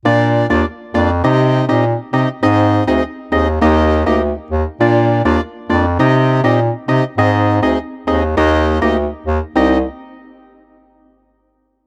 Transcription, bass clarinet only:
\new Staff \with { instrumentName = "Bass clarinet" } { \clef bass \time 4/4 \key c \minor \tempo 4 = 101 bes,8. ees,16 r8 f,8 c8. bes,8 r16 c16 r16 | aes,8. d,16 r8 ees,8 ees,8. d,8 r16 ees,16 r16 | bes,8. ees,16 r8 f,8 c8. bes,8 r16 c16 r16 | aes,8. d,16 r8 ees,8 ees,8. d,8 r16 ees,16 r16 |
c,8 r2. r8 | }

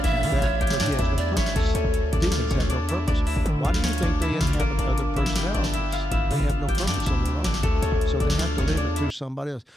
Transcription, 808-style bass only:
\new Staff \with { instrumentName = "808-style bass" } { \clef bass \time 4/4 \key d \minor \tempo 4 = 158 a,,8 e16 a,,16 a,,8 a,,8 a,16 a,,16 e,4 a,,8 | d,8 d,16 d,8. d,4 d,8. e,8. | d,8. d,16 d8 d,4 d,8. f16 d,8 | g,,8 g,,16 g,,8. g,,4 g,,4. |
g,,8 d16 g,,16 g,,8 g,,8 g,16 g,,16 d,4 g,,8 | d,8 d,16 d,8. d,4 d,8. e,8. | }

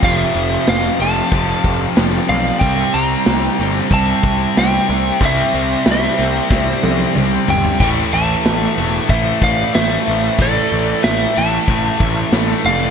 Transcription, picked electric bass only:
\new Staff \with { instrumentName = "Picked electric bass" } { \clef bass \time 4/4 \key c \mixolydian \tempo 4 = 93 f,,8 f,,8 f,,8 f,,8 f,,8 f,,8 f,,8 b,,8 | c,8 c,8 c,8 g,,8 c,8 c,8 c,8 c,8 | c,8 c,8 c,8 c,8 c,8 c,8 c,8 g,,8 | a,,8 a,,8 a,,8 e,,8 a,,8 a,,8 a,,8 a,,8 |
a,,8 a,,8 a,,8 a,,8 a,,8 a,,8 a,,8 f,,8 | }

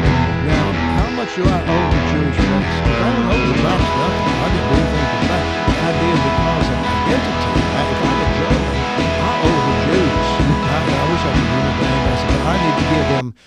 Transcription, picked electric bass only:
\new Staff \with { instrumentName = "Picked electric bass" } { \clef bass \time 4/4 \key e \major \tempo 4 = 127 e,,8 e,,8 g,,8 e,,8 r4 e,,8 e,,8 | e,,8 e,,8 g,,8 e,,8 ais,,4 b,,8 ais,,8 | e,,8 e,,8 b,,8 e,,8 cis,4 e,,4 | a,,8 e,,8 e,,8 b,,8 cis,8 e,,8 e,,8 e,,8 |
e,,8 e,,8 b,,8 e,,8 cis,4 e,,4 | a,,8 e,,8 e,,8 b,,8 cis,8 e,,8 e,,8 e,,8 | e,,8 e,,8 b,,8 e,,8 cis,4 e,,4 | }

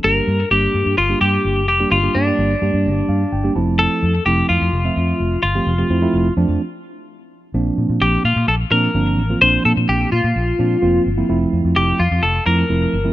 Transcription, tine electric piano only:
<<
  \new Staff \with { instrumentName = "Tine electric piano" } { \time 4/4 \key bes \lydian \tempo 4 = 128 r1 | r2 r8 f''8 g''8 a''8 | r1 | r1 |
r1 | r1 | r1 | }
  \new Staff \with { instrumentName = "Tine electric piano" } { \time 4/4 \key bes \lydian <g bes d' g'>8. r16 <g bes d' g'>4 r16 <g bes d' g'>4 r8 <g bes d' g'>16 | r16 <g bes d' g'>16 <g bes d' g'>16 <g bes d' g'>8 r16 <g bes d' g'>4~ <g bes d' g'>16 r8 <g bes d' g'>16 <f a c' e'>8~ | <f a c' e'>8. r16 <f a c' e'>4 r16 <f a c' e''>4 r8 <f a c' g'>16 | r16 <f a c' g'>16 <f a c' e'>16 <f a c' e'>8 r16 <f a c' d'>8 r2 |
<f bes c' d'>4. r4 <f bes c' d'>16 r16 <f bes c' d'>8 r16 <f bes c' f'>16 | <f bes c' d'>4. r4 <f bes c' d'>16 r16 <f bes c' f'>8 r16 <f bes c' e'>16 | <f a c' e'>4. r4 <f a c' e'>16 r16 <f a c' e'>8 r16 <f a c' e'>16 | }
>>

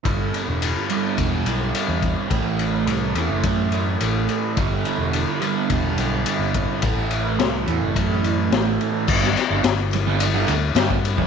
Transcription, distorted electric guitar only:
\new Staff \with { instrumentName = "Distorted electric guitar" } { \clef bass \time 4/4 \key g \major \tempo 4 = 106 <g, d g>4. <g, d g>2~ <g, d g>8 | <a, e a>4. <a, e a>2~ <a, e a>8 | <g, d g>4. <g, d g>2~ <g, d g>8 | <a, e a>4. <a, e a>2~ <a, e a>8 |
<g, d g>16 r8 <g, d g>16 r8. <g, d g>16 r16 <g, d g>16 r8 <g, d g>16 r8 <g, d g>16 | }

